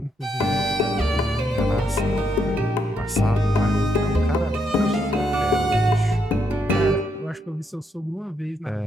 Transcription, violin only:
0.22 G5
1.01 D5
1.40 C5
1.80 A#4
3.37 D#5
4.15 C5
4.55 D#5
4.94 F5
5.14 F#5
6.71 D5

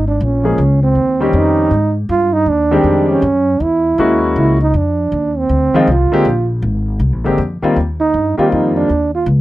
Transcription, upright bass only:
Already playing: G#1
0.21 A#1
0.58 C#2
0.95 D#2
1.33 F2
1.71 G#2
2.09 G2
2.46 D#2
2.84 F2
3.22 F#2
3.60 E2
3.98 D#2
4.36 C#2
4.74 F2
5.12 D#2
5.49 D2
5.73 muted upright bass stroke
5.87 C2
6.11 muted upright bass stroke
6.25 A#1
6.62 G#1
7.00 C2
7.12 A#1
7.26 G#1
7.38 F2
7.62 muted upright bass stroke
7.76 D#2
8.14 G2
8.38 muted upright bass stroke
8.52 F2
8.89 D#2
9.26 C#2

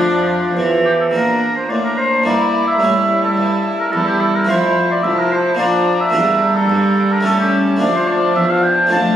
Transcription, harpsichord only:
Already playing: A3 D4
0.00 F3
0.57 E3
1.11 A#2 A#3 D4
1.70 A2
2.24 G2 A#3 E4
2.80 A2 C#4 E4
3.38 G2
3.93 E2
4.45 A3 E4 F4
4.49 F2
5.04 C2
5.55 A#3 D4 F4
5.59 A#2
6.10 A#3 D4 G4
6.14 E2
6.70 G2
7.21 A3 C#4 G4
7.25 A2
7.76 A3 D4 F4
7.81 D2
8.36 E2
8.87 A3 D4 F4
8.91 F2

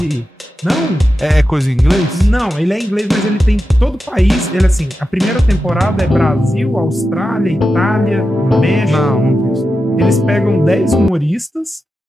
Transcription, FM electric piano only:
6.10 A2 B3 C4 E4 G4
7.61 A2 B3 C4 E4 A4
8.51 A2 B3 C4 E4 A4
10.01 A2 B3 C4 E4 A4
10.91 F2 A3 C4 E4 G4

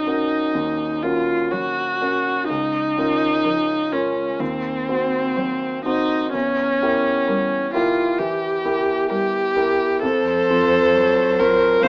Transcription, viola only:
Already playing: D#4
1.03 F4
1.51 F#4
2.49 D#4
3.93 C#4
4.40 C4
5.86 D#4
6.34 C#4
7.74 F4
8.19 G4
9.09 G4
10.02 A4
11.40 A#4
11.84 C5

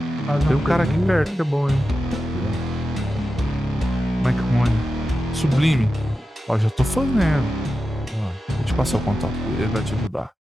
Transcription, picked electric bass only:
0.41 C#1
0.84 C#1
1.69 C#1
1.90 E1
2.97 C#1
3.18 C#1
3.39 C#1
3.81 B1
4.67 D#1
5.09 E1
5.74 C#1
6.79 F#1
7.22 C#1
7.65 C#1
8.50 C#1
8.70 E1
9.77 C#1
9.99 C#1

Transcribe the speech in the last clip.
fazer Tem um cara aqui perto que é bom, hein? Ó. Mike Rony. Sublime. Ó, já tô fazendo. Ó, Vou te passar o contato dele, ele vai te ajudar.